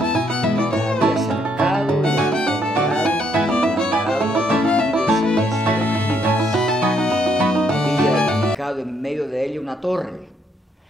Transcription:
Already playing: E2 B3
0.00 B3 E4 A5
0.14 B2 E4 G#5
0.29 B3 F#5
0.42 E3 G#3 B3 E4 E5
0.57 E3 B3 E4 D5
0.72 A2 E3 C#5
1.00 E3 A3 C#4 E4 C#5 A5
1.16 A3 C#4 E4
1.30 B2 C#4
1.45 A4
1.58 C#3 A3 E4 C#5 A5
1.74 A4
1.89 D3 F#3
2.04 A3 F#5
2.17 D3 A3 D4 F#4 D5 F#5 G#5
2.32 A3 D4 F#4 G5
2.47 A2 D4 F#5
2.62 A4
2.75 D3 A3 D4 F#4 D5 F#5
2.90 D4 F#4 A4 F#5
3.05 E2 E3 G#5
3.20 B3 F#5
3.33 E3 G#3 B3 E4 B4 E5 G#5
3.49 B3 E4 D5
3.63 F#2 E4 E5
3.77 E4 C#5
3.91 G#2 B3 E4 B4 D5 G#5
4.06 E4 C5
4.21 A2 A3 C#5
4.35 E4 D5
4.49 E3 A3 C#4 E4 C#5 E5 A5
4.64 C#4 E4 A4 F5
4.78 E2 A3 E5
4.93 E4 D5
5.07 E3 A3 C#4 E4 A4 C#5 A5
5.23 A3 B4
5.37 A2 A3 C#5 E5
5.52 C#4 A4
5.65 E3 A3 C#4 E4 F#4 C#5 A5
5.81 A4
5.94 G#2 A3
6.10 C#4
6.23 A2 A3 E4 C#5 G#5 A5
6.39 E4
6.53 B2 F#4 D#5 B5
6.68 A4 A5
6.81 F#3 B3 D#4 F#4 D#5 G#5 B5
6.97 D#4 F#5
7.10 F#2 B3
7.26 F#4
7.39 F#3 B3 D#4 F#4 D#5 B5
7.55 D#4
7.69 D3 A3 D5 F#5
7.84 D4
7.97 D3 A3 D4 F#4 D5 F#5 A5
8.14 A4 G#5
8.28 G#2 A3 F#5
8.42 F#4 E5

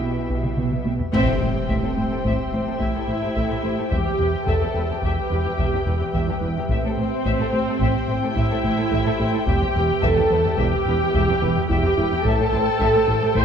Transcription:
Already playing: B1 B2 B3 E4 G4 B4 E5 G5
0.02 B2
0.30 B2, taiko
0.44 taiko mid
0.57 B2, taiko mid
0.71 taiko mid
0.85 B2, taiko high
0.99 taiko low
1.13 A1 A2 C4 G4 C5 E5 G5, taiko, impact
1.27 A2 A4
1.41 A1 A2 C5
1.69 A1 A2 E5, taiko
1.83 A2 A4
1.97 A1 A2 C5
2.11 A2 A4
2.25 A1 A2 E5, taiko
2.53 A1 A2 C5
2.67 A2 A4
2.80 A1 A2 E4 E5, taiko
2.95 A2 A4
3.08 A1 A2 C5
3.23 A2 A4
3.35 A1 A2 A3 E5, taiko
3.48 A2 A4
3.63 A1 A2 A3 C5
3.77 A2 A4
3.90 E1 E2 G4 B4 E5 G5, taiko
4.06 E2 G4
4.19 E1 E2 B4
4.46 E1 E2 A4 E5 A5, taiko
4.62 E2 G4
4.75 E1 E2 B4
4.90 E2 G4
5.01 E1 E2 G4 E5 G5, taiko
5.30 E1 E2 B4
5.45 E2 G4
5.58 E1 E2 E5, taiko
5.73 E2 G4
5.86 E1 E2 B4
6.00 E2 G4
6.14 E1 E2 E3 E5, taiko
6.28 E2 G4
6.41 E1 E2 E3 B4
6.56 E2 G4
6.69 A1 A2 C4 G4 C5 E5 G5, taiko
6.83 A2 A4
6.97 A1 A2 C5
7.25 A1 A2 E5, taiko
7.39 A2 A4
7.53 A1 A2 C5
7.67 A2 A4
7.80 A1 A2 E5, taiko
8.08 A1 A2 C5
8.22 A2 A4
8.36 A1 A2 E4 E5, taiko
8.50 A2 A4
8.64 A1 A2 C5
8.78 A2 A4
8.91 A1 A2 A3 E5, taiko
9.06 A2 A4
9.19 A1 A2 A3 C5
9.33 A2 A4
9.47 E1 E2 G4 B4 E5 G5, taiko
9.61 E2 G4
9.75 E1 E2 B4
10.03 E1 E2 A4 E5 A5, taiko
10.17 E2 G4
10.31 E1 E2 B4
10.45 E2 G4
10.58 E1 E2 G4 E5 G5, taiko
10.86 E1 E2 B4
11.01 E2 G4
11.14 E1 E2 E5, taiko
11.28 E2 G4
11.41 E1 E2 B4
11.56 E2 G4
11.69 E1 E2 E3 G4 E5 G5, taiko
11.83 E2 G4
11.97 E1 E2 E3 B4
12.12 E2 G4
12.24 A1 A2 G4 A4 C5 E5 G5 A5, taiko
12.39 A2 A4
12.52 A1 A2 C5
12.80 A1 A2 E5, taiko
12.94 A2 A4
13.08 A1 A2 C5
13.22 A2 A4
13.35 A1 A2 C5 E5 C6, taiko

